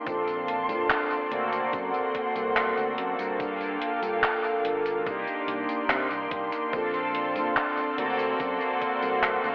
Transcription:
0.00 3.36 A#3 medium
0.05 0.71 A#1 loud
0.05 1.22 C4 medium
0.05 1.23 D4 medium
0.05 1.23 F4 medium
0.05 1.24 A4 medium
0.05 3.37 D5 medium
0.05 1.30 A5 medium
0.05 1.30 C6 medium
0.05 kick loud
0.05 closed hi-hat medium
0.05 tambourine soft
0.28 closed hi-hat soft
0.28 tambourine soft
0.48 closed hi-hat loud
0.69 0.87 A#2 medium
0.69 closed hi-hat medium
0.69 tambourine medium
0.90 clap loud
0.90 closed hi-hat medium
0.90 tambourine soft
1.11 closed hi-hat soft
1.11 tambourine soft
1.30 1.67 D2 medium
1.30 3.31 A#3 medium
1.30 3.31 C4 medium
1.30 3.32 F#4 medium
1.30 3.32 A4 loud
1.30 3.38 F#5 medium
1.30 3.38 C6 medium
1.30 closed hi-hat loud
1.53 closed hi-hat medium
1.53 tambourine medium
1.73 1.91 F#2 loud
1.73 kick loud
1.73 closed hi-hat medium
1.73 tambourine soft
1.94 closed hi-hat soft
1.94 tambourine soft
2.15 kick medium
2.15 closed hi-hat loud
2.36 2.71 C2 medium
2.36 closed hi-hat medium
2.36 tambourine medium
2.57 clap loud
2.57 closed hi-hat medium
2.57 tambourine soft
2.77 2.95 D2 medium
2.77 closed hi-hat soft
2.77 tambourine soft
2.98 3.16 F#2 medium
2.98 closed hi-hat loud
3.19 3.76 G2 medium
3.19 closed hi-hat medium
3.19 tambourine medium
3.38 4.97 A#3 medium
3.38 4.98 D4 medium
3.38 4.98 F4 medium
3.38 5.05 A4 medium
3.38 4.99 A4 medium
3.38 5.05 F5 medium
3.38 5.05 G5 medium
3.38 kick loud
3.38 closed hi-hat medium
3.38 tambourine soft
3.61 closed hi-hat soft
3.61 tambourine soft
3.82 closed hi-hat medium
4.02 4.20 G2 medium
4.02 closed hi-hat medium
4.02 tambourine medium
4.23 clap loud
4.23 closed hi-hat medium
4.23 tambourine soft
4.44 closed hi-hat soft
4.44 tambourine soft
4.65 5.06 G1 medium
4.65 closed hi-hat medium
4.86 closed hi-hat medium
4.86 tambourine medium
5.05 5.24 C2 loud
5.05 6.64 A#3 medium
5.05 7.95 A#3 medium
5.05 6.65 D4 medium
5.05 6.65 D#4 medium
5.05 6.66 G4 medium
5.05 6.72 D5 medium
5.05 7.95 C6 medium
5.05 kick loud
5.05 closed hi-hat medium
5.05 tambourine soft
5.27 closed hi-hat soft
5.27 tambourine soft
5.48 5.66 C2 loud
5.48 closed hi-hat medium
5.69 muted fretless electric bass stroke soft
5.69 closed hi-hat medium
5.69 tambourine medium
5.90 6.07 C3 medium
5.90 clap loud
5.90 closed hi-hat medium
5.90 tambourine soft
6.10 6.28 C2 loud
6.10 closed hi-hat soft
6.10 tambourine soft
6.31 6.49 C2 medium
6.31 kick loud
6.31 closed hi-hat medium
6.52 closed hi-hat medium
6.52 tambourine medium
6.72 7.37 A#1 loud
6.72 7.89 C4 medium
6.72 7.90 D4 medium
6.72 7.90 F4 medium
6.72 7.91 A4 medium
6.72 9.54 D5 medium
6.72 7.97 A5 medium
6.72 kick loud
6.72 closed hi-hat soft
6.72 tambourine soft
6.94 closed hi-hat soft
6.94 tambourine soft
7.15 closed hi-hat medium
7.36 7.53 A#2 medium
7.36 closed hi-hat soft
7.36 tambourine medium
7.56 clap loud
7.56 closed hi-hat soft
7.56 tambourine soft
7.77 closed hi-hat soft
7.77 tambourine soft
7.97 8.33 D2 medium
7.97 9.54 A#3 medium
7.97 9.54 C4 medium
7.97 9.54 F#4 medium
7.97 9.54 A4 loud
7.97 9.54 F#5 medium
7.97 9.54 C6 medium
7.97 closed hi-hat medium
8.19 closed hi-hat soft
8.19 tambourine medium
8.40 8.57 F#2 loud
8.40 kick loud
8.40 closed hi-hat medium
8.40 tambourine soft
8.61 closed hi-hat soft
8.61 tambourine soft
8.81 kick medium
8.81 closed hi-hat medium
9.02 9.38 C2 medium
9.02 closed hi-hat soft
9.02 tambourine medium
9.23 clap loud
9.23 closed hi-hat medium
9.23 tambourine soft
9.44 9.54 D2 medium
9.44 closed hi-hat soft
9.44 tambourine soft

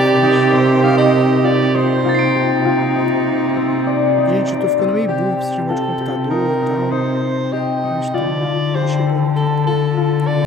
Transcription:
0.00 2.04 C3 medium
0.00 2.01 D#3 medium
0.00 0.52 C4 medium
0.00 2.01 C4 medium
0.00 0.29 D4 medium
0.00 2.01 D#4 medium
0.00 0.61 F4 medium
0.00 2.04 G4 loud
0.00 2.27 G4 medium
0.00 0.54 D5 loud
0.23 0.83 D#4 medium
0.52 3.53 C4 medium
0.52 0.85 C5 medium
0.83 1.74 D#4 medium
0.83 0.97 F5 medium
0.98 1.46 D#5 medium
1.44 2.04 F4 medium
1.44 1.77 D5 medium
1.75 2.95 D#4 medium
1.75 2.97 C5 medium
2.03 5.05 C3 medium
2.03 5.06 C3 medium
2.03 5.06 A#3 medium
2.03 4.78 D#4 medium
2.03 5.06 D#4 medium
2.03 2.65 F4 medium
2.09 2.76 A6 soft
2.15 2.79 C7 soft
2.19 2.81 D7 soft
2.35 4.71 G4 medium
2.65 5.18 F4 medium
2.95 3.93 D#4 medium
3.56 4.78 C4 medium
3.87 4.24 D5 medium
4.18 4.53 D#4 medium
4.47 6.37 D5 medium
4.79 7.79 C4 medium
5.08 8.15 C3 medium
5.08 5.66 G4 medium
5.08 6.00 G4 medium
5.69 8.14 F4 medium
5.69 6.26 A4 medium
6.01 7.52 G4 medium
6.30 6.61 D#4 medium
6.30 6.93 A#4 medium
6.62 6.91 D#4 medium
6.92 7.83 D#4 medium
6.92 7.54 C5 medium
7.53 8.75 G4 medium
7.53 8.16 D#5 medium
7.84 10.45 D#4 medium
8.14 10.45 D3 medium
8.14 8.44 F4 medium
8.14 8.77 D5 medium
8.44 9.66 F4 medium
8.75 10.45 G4 medium
8.75 9.09 C5 medium
9.06 10.27 A4 medium
9.36 9.64 A4 medium
9.67 9.97 F4 medium
9.67 10.29 A4 medium
9.97 10.45 F4 medium
10.27 10.45 A4 medium
10.27 10.45 D5 medium

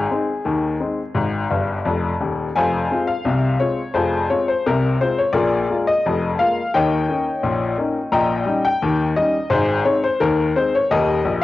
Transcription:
0.00 1.72 G#4 medium
0.11 0.30 G#3 soft
0.11 0.30 C4 soft
0.11 0.30 D#4 soft
0.45 0.75 D#2 medium
0.45 0.75 D#3 medium
0.80 0.99 G#3 soft
0.80 1.00 C4 soft
0.80 1.00 D#4 soft
1.14 1.45 G#1 medium
1.14 1.45 G#2 medium
1.50 1.77 G1 medium
1.50 1.77 G2 medium
1.85 2.12 F1 medium
1.85 2.12 F2 medium
2.20 2.47 D#1 medium
2.20 2.47 D#2 medium
2.56 2.85 F1 medium
2.56 2.86 F2 medium
2.56 3.05 C5 medium
2.56 3.05 F5 medium
2.56 2.98 G#5 medium
2.91 3.10 G#3 soft
2.91 3.10 C4 soft
2.91 3.11 F4 medium
3.07 3.57 F5 medium
3.25 3.55 C2 medium
3.25 3.55 C3 medium
3.60 3.79 G#3 soft
3.60 3.80 C4 soft
3.60 3.80 F4 soft
3.60 3.93 C#5 medium
3.94 4.24 F1 medium
3.94 4.24 F2 medium
3.94 4.28 F4 medium
3.94 4.27 G#4 medium
3.94 4.28 C5 medium
4.30 4.49 G#3 soft
4.30 4.50 C4 soft
4.30 4.50 F4 soft
4.30 4.47 C#5 medium
4.48 4.65 C5 medium
4.66 4.95 C2 medium
4.66 4.95 C3 medium
4.66 4.94 A#4 medium
5.01 5.20 G#3 soft
5.01 5.21 C4 soft
5.01 5.21 F4 soft
5.01 5.18 C5 medium
5.18 5.35 C#5 medium
5.33 5.63 A#1 medium
5.33 5.64 A#2 medium
5.33 5.83 G#4 medium
5.33 5.83 A#4 medium
5.33 5.75 D5 medium
5.70 5.89 G#3 soft
5.70 5.89 A#3 soft
5.70 5.90 F4 medium
5.87 6.29 D#5 medium
6.06 6.35 F1 medium
6.06 6.35 F2 medium
6.39 6.58 G#3 soft
6.39 6.59 A#3 soft
6.39 6.59 F4 medium
6.39 6.72 F5 medium
6.74 7.04 D#2 medium
6.74 7.04 D#3 medium
6.74 8.10 C#5 medium
6.74 8.10 D#5 medium
6.74 8.09 G5 medium
7.09 7.28 A#3 soft
7.09 7.28 C#4 soft
7.09 7.29 D#4 soft
7.43 7.73 A#1 medium
7.43 7.73 A#2 medium
7.78 7.97 A#3 soft
7.78 7.97 C#4 soft
7.78 7.98 D#4 soft
8.12 8.42 A#1 medium
8.12 8.42 A#2 medium
8.12 8.61 D#5 medium
8.12 8.61 G5 medium
8.12 8.54 A#5 medium
8.46 8.65 G3 soft
8.46 8.66 C#4 soft
8.46 8.66 D#4 medium
8.65 9.06 G5 medium
8.82 9.12 D#2 medium
8.82 9.12 D#3 medium
9.16 9.36 G3 soft
9.16 9.36 C#4 soft
9.16 9.37 D#4 medium
9.16 9.50 D#5 medium
9.50 9.80 G#1 medium
9.50 9.80 G#2 medium
9.50 9.84 D#4 medium
9.50 9.84 G#4 medium
9.50 9.78 C5 medium
9.85 10.04 G#3 soft
9.85 10.05 C4 medium
9.85 10.05 D#4 soft
9.85 10.03 C#5 medium
10.04 10.21 C5 medium
10.20 10.50 D#2 medium
10.20 10.50 D#3 medium
10.20 10.54 A#4 medium
10.56 10.75 G#3 soft
10.56 10.76 C4 soft
10.56 10.76 D#4 medium
10.56 10.74 C5 medium
10.75 10.92 C#5 medium
10.91 11.19 D#1 medium
10.91 11.19 D#2 medium
10.91 11.40 G4 medium
10.91 11.40 A#4 medium
10.91 11.33 D#5 medium
11.25 11.43 A#1 medium

